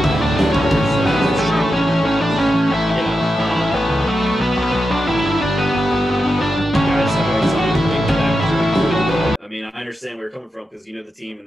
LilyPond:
<<
  \new Staff \with { instrumentName = "Lead electric guitar" } { \time 4/4 \key a \mixolydian \tempo 4 = 179 <e' e''>8 <d' d''>8 <d' d''>8 <cis' cis''>4. <b b'>4 | <a a'>4 <cis' cis''>4 <cis' cis''>8 <d' d''>8 <cis' cis''>4 | <e' e''>8 <e' e''>2~ <e' e''>8 <b b'>4 | <a a'>4 <b b'>4 <b b'>8 <d' d''>8 <e' e''>4 |
<d' d''>8 <b b'>2~ <b b'>8 <d' d''>4 | <cis' cis''>4 <e' e''>4 <e' e''>8 <fis' fis''>8 <e' e''>4 | <cis' cis''>4 <e' e''>4 <e' e''>8 <fis' fis''>8 <b b'>4 | }
  \new Staff \with { instrumentName = "Distorted electric guitar" } { \clef bass \time 4/4 \key a \mixolydian <d, a, d>8 <d, a, d>8 <d, a, d>8 <d, a, d>8 <a, e a>8 <a, e a>8 <a, e a>8 <a, e a>8 | <a, e a>4. <a, e a>4. <a, e a>4 | <a, e a>4. <a, e a>4. <a, e a>4 | <b, fis b>4. <b, fis b>4. <b, fis b>8 <g, d g>8~ |
<g, d g>4 <g, d g>4. <g, d g>4 r8 | <a, e a>4. <a, e a>4. <a, e a>4 | <a, e a>4. <a, e a>4. <a, e a>4 | }
  \new Staff \with { instrumentName = "Distorted electric guitar" } { \clef bass \time 4/4 \key a \mixolydian <d, a, d>8 <d, a, d>8 <d, a, d>8 <d, a, d>8 <a, e a>8 <a, e a>8 <a, e a>8 <a, e a>8 | <a, e a>2 <a, e a>2 | <a, e a>2 <a, e a>2 | <b, fis b>2 <b, fis b>4. <g, d g>8~ |
<g, d g>4. <g, d g>2 r8 | <a, e a>2 <a, e a>2 | <a, e a>2 <a, e a>2 | }
  \new Staff \with { instrumentName = "Picked electric bass" } { \clef bass \time 4/4 \key a \mixolydian d,,8 d,,8 d,,8 d,,8 a,,4 a,,8 a,,8 | a,,4 a,,8 a,,8 a,,8 a,,8 a,,8 a,,8 | a,,4 a,,8 a,,8 a,,8 a,,8 a,,8 cis,8 | b,,4 b,,8 b,,8 b,,8 b,,8 a,,8 g,,8 |
g,,4 g,,8 g,,8 g,,8 g,,8 g,,8 gis,,8 | a,,4 a,,8 a,,8 a,,8 a,,8 a,,8 a,,8 | a,,4 a,,8 a,,8 a,,8 a,,8 a,,8 cis,8 | }
  \new DrumStaff \with { instrumentName = "Drums" } \drummode { \time 4/4 <hho bd>4 <hho sn>8 bd8 <hho bd>4 sn8 sn8 | r4 r4 r4 r4 | r4 r4 r4 r4 | r4 r4 r4 r4 |
r4 r4 r4 r4 | <cymc bd>4 cymc4 <cymc sn>4 <cymc bd>4 | <cymc bd>4 cymc4 <cymc sn>4 cymc4 | }
>>